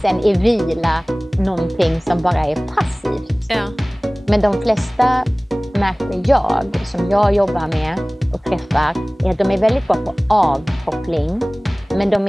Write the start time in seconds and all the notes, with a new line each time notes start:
0.10 A#1 B3 D#4 F#4 B4, closed hi-hat
0.22 closed hi-hat
0.34 B1, kick, closed hi-hat
0.47 closed hi-hat
0.59 B1 B3 D#4 F#4 B4, closed hi-hat
0.71 closed hi-hat
0.84 B1, kick, snare, closed hi-hat
0.96 closed hi-hat
1.08 B1 B3 D#4 F#4 B4, closed hi-hat
1.21 closed hi-hat
1.33 B1, kick, closed hi-hat
1.45 closed hi-hat
1.57 B1 B3 D#4 F#4 B4, closed hi-hat
1.70 closed hi-hat
1.82 B1, kick, snare, closed hi-hat
1.94 closed hi-hat
2.07 A#1 B3 D#4 F#4 G#4, closed hi-hat
2.19 closed hi-hat
2.31 B1, kick, closed hi-hat
2.44 closed hi-hat
2.56 B1 B3 D#4 F#4 B4, closed hi-hat
2.68 closed hi-hat
2.81 B1, kick, snare, closed hi-hat
2.93 closed hi-hat
3.05 B1 B3 D#4 F#4 B4, closed hi-hat
3.17 closed hi-hat
3.30 A#1, kick, closed hi-hat
3.42 closed hi-hat
3.54 A#1 A#3 C#4 F#4 A#4, closed hi-hat
3.67 closed hi-hat
3.79 A#1, kick, snare, closed hi-hat
3.91 closed hi-hat
4.03 G#1 A#3 C#4 F#4 C#5, closed hi-hat
4.16 closed hi-hat
4.28 A#1, kick, closed hi-hat
4.40 closed hi-hat
4.53 A#1 A#3 C#4 F#4 A#4, closed hi-hat
4.65 closed hi-hat
4.77 A#1, kick, snare, closed hi-hat
4.90 closed hi-hat
5.02 A#1 A#3 C#4 F#4 A#4, closed hi-hat
5.14 closed hi-hat
5.26 A#1, kick, closed hi-hat
5.38 closed hi-hat
5.51 A#1 A#3 C#4 F#4 A#4, closed hi-hat
5.63 closed hi-hat
5.75 A#1, kick, snare, closed hi-hat
5.88 closed hi-hat
6.00 G#1 A#3 C#4 F#4 A#4, closed hi-hat
6.13 closed hi-hat
6.25 A#1, kick, closed hi-hat
6.37 closed hi-hat
6.49 A#1 A#3 C#4 F#4 A#4, closed hi-hat
6.62 closed hi-hat
6.74 A#1, kick, snare, closed hi-hat
6.86 closed hi-hat
6.98 A#1 A#3 C#4 F#4 A#4, closed hi-hat
7.11 closed hi-hat
7.23 B1, kick, closed hi-hat
7.35 closed hi-hat
7.48 B1 B3 D#4 F#4 B4, closed hi-hat
7.60 closed hi-hat
7.72 B1, kick, snare, closed hi-hat
7.85 closed hi-hat
7.97 A#1 B3 D#4 F#4 B4, closed hi-hat
8.09 closed hi-hat
8.21 B1, kick, closed hi-hat
8.34 closed hi-hat
8.46 B1 B3 D#4 F#4 B4, closed hi-hat
8.58 closed hi-hat
8.71 B1, kick, snare, closed hi-hat
8.83 closed hi-hat
8.95 B1 B3 D#4 F#4 B4, closed hi-hat
9.08 closed hi-hat
9.20 B1, kick, closed hi-hat
9.32 closed hi-hat
9.44 B1 B3 D#4 F#4 B4, closed hi-hat
9.57 closed hi-hat
9.69 B1, kick, snare, closed hi-hat
9.81 closed hi-hat
9.93 A#1 B3 D#4 F#4 B4, closed hi-hat
10.06 closed hi-hat
10.18 B1, kick, closed hi-hat
10.31 closed hi-hat
10.43 B1 B3 D#4 F#4 B4, closed hi-hat
10.55 closed hi-hat
10.67 B1, kick, snare, closed hi-hat
10.80 closed hi-hat
10.92 B1 B3 D#4 F#4 B4, closed hi-hat
11.04 closed hi-hat
11.16 F#1, kick, closed hi-hat
11.28 closed hi-hat
11.41 F#1 A#3 C#4 F#4 A#4, closed hi-hat
11.54 closed hi-hat
11.65 F#1, kick, snare, closed hi-hat
11.78 closed hi-hat
11.90 E1 A#3 C#4 F#4 A#4, closed hi-hat
12.03 closed hi-hat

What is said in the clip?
sen är vila någonting som bara är passivt. Ja. Men de flesta märker jag, som jag jobbar med och träffar, är att de är väldigt bra på avkoppling, men de